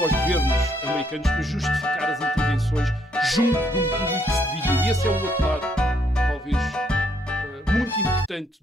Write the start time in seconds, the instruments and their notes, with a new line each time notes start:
Already playing: violin section A5
0.11 upright bass B1, cavaquinho E4 G4 B4 G5, violin section G5
0.49 cavaquinho E4 G4 B4 G5, violin section E5
0.86 cavaquinho E4 G4 B4 G5
1.24 upright bass D2, cavaquinho D4 A4 D5 F#5
1.62 cavaquinho D4 A4 D5 F#5
1.82 cavaquinho D4 A4 D5 F#5
1.99 cavaquinho D4 A4 D5 F#5
2.20 cavaquinho D4 A4 D5 F#5
2.37 upright bass A1, cavaquinho D4 A4 D5 F#5
2.75 cavaquinho D4 A4 D5 F#5
3.13 cavaquinho D4 A4 D5 F#5
3.33 violin section B4
3.41 violin section C#5
3.46 violin section B4
3.52 upright bass E1, cavaquinho E4 G#4 B4 E5
3.70 violin section B4
3.91 cavaquinho E4 G#4 B4 E5
4.07 violin section F#5
4.24 upright bass B1, violin section G#5
4.29 cavaquinho E4 G#4 B4 E5
4.60 violin section F#5 G#5
4.65 upright bass F#1, cavaquinho F#4 A#4 C#5 E5
5.01 cavaquinho F#4 A#4, violin section C#5
5.05 cavaquinho C#5 E5
5.24 cavaquinho F#4 A#4 C#5 E5
5.39 upright bass C#2, cavaquinho F#4 A#4 C#5 E5
5.61 cavaquinho F#4 A#4 C#5 E5
5.77 upright bass B1, cavaquinho D4 B4 D5 F#5
6.15 cavaquinho D4 B4 D5 F#5
6.52 upright bass D2, cavaquinho D4 B4 D5 F#5
6.73 cavaquinho D4 B4 D5 F#5
6.89 upright bass G1, cavaquinho D4 A4 D5 G5
7.27 cavaquinho D4 A4 D5 G5
7.67 upright bass D2, cavaquinho D4 A4 D5 G5
7.89 violin section A5
8.05 upright bass F#1, cavaquinho F#4 A4 C#5 F#5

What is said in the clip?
aos governos americanos para justificar as intervenções junto de um público que se dividiu. E esse é o outro lado, talvez uh, muito importante